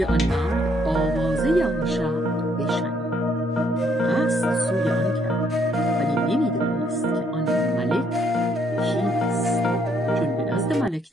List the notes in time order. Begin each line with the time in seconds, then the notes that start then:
Already playing: A#2
0.08 A#1 F3 A#3 A#4
0.20 closed hi-hat
0.30 A#2 D#4 A#4 D#5, crash, sub drop
0.51 F3 A#3 A#4 C#5
0.95 F3 A#3 A#4 D#5
1.16 C#5
1.38 F3 A#3 A#4 C5
1.82 F3 A#3 A#4
2.25 F3 A#3 A#4
2.69 F3 A#3 A#4
3.12 F3 A#3 A#4
3.56 F3 A#3 A#4
3.78 C5
4.00 F3 A#3 A#4
4.43 F3 A#3 A#4
4.65 C#5
4.87 F3 A#3 A#4
5.30 F3 A#3 A#4
5.51 D#5
5.73 F3 A#3 A#4 F5
6.17 F3 A#3 A#4
6.61 F3 A#3 A#4
7.04 F3 A#3 A#4
7.26 G4
7.47 F3 A#3 A#4 D#5
7.91 F3 A#3 A#4
8.13 F5
8.35 F3 A#3 A#4
8.56 D#5
8.78 F3 A#3 A#4
8.99 F5
9.21 F3 A#3 A#4
9.43 F5
9.65 F3 A#3 A#4
9.87 D5
9.98 D#5
10.08 F3 A#3 A#4
10.52 F3 A#3 A#4
10.73 A#4